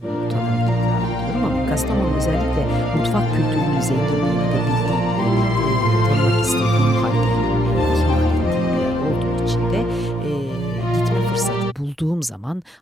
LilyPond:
<<
  \new Staff \with { instrumentName = "Violin section" } { \time 2/4 \key bes \major \tempo 4 = 92 r8 f''8 bes''8 g''8 | f''8 ees''16 d''16 ees''8 f''16 ees''16 | f''8. g''16 a''8. f''16 | d''8. ees''16 a''8 bes''8 |
c'''4. f'''8 | ees'''16 d'''8 c'''16 bes''8 r8 | a''8 g''16 f''16 ees''8 d''16 c''16 | bes'4. r8 |
d''8 ees''8 d''4 | }
  \new Staff \with { instrumentName = "Violin section" } { \time 2/4 \key bes \major << { d''8 f''8 d''8 f''8 | c''8 ees''8 c''8 ees''8 | d''8 f''8 c''8 a'8 | bes'8 d''8 bes'8 d''8 |
g'4 c''4 | c''4 bes'4 | c''4 c''4 | bes'4. r8 |
r8 f'8 bes'8 g'8 | } \\ { bes'8 f'8 bes'8 f'8 | c''8 a'8 c''8 a'8 | bes'8 f'8 a'8 f'8 | d'8 f'8 d'8 f'8 |
g'8 g'8 a'4 | f'2~ | f'4 g'4 | f'4. r8 |
r2 | } >> }
  \new Staff \with { instrumentName = "Viola section" } { \time 2/4 \key bes \major << { d'8 f'8 d'8 f'8 | ees'8 c'8 ees'8 c'8 | d'8 f'8 ees'8 c'8 | d'8 bes8 d'8 bes8 |
e'4 f'4 | c'4 d'4 | ees'4 c'4 | d'4. r8 |
r8 f'8 bes'8 g'8 | } \\ { f8 bes8 f8 bes8 | c'8 a8 c'8 a8 | f8 bes8 ees8 f8 | d8 f8 d8 f8 |
g4 f4 | f4 bes8 g8~ | g4 f4 | f4. r8 |
r2 | } >> }
  \new Staff \with { instrumentName = "Cello section" } { \clef bass \time 2/4 \key bes \major bes,2 | c2 | bes,2~ | bes,2 |
bes,4 a,4 | a,4 bes,4 | ees,4 f,4 | bes,4. r8 |
f4 g4 | }
  \new Staff \with { instrumentName = "Double bass section" } { \clef bass \time 2/4 \key bes \major bes,,2 | c,2 | bes,,2~ | bes,,2 |
bes,,4 a,,4 | a,,4 bes,,4 | ees,4 f,,4 | bes,,4. r8 |
bes,,2 | }
>>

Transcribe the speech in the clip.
Bunu utanarak itiraf ediyorum ama Kastamonu özellikle mutfak kültürünün zenginliğini de bildiğim ve e, tanımak istediğim halde e, ihmal ettiğim bir yer olduğu için de e, gitme fırsatı bulduğum zaman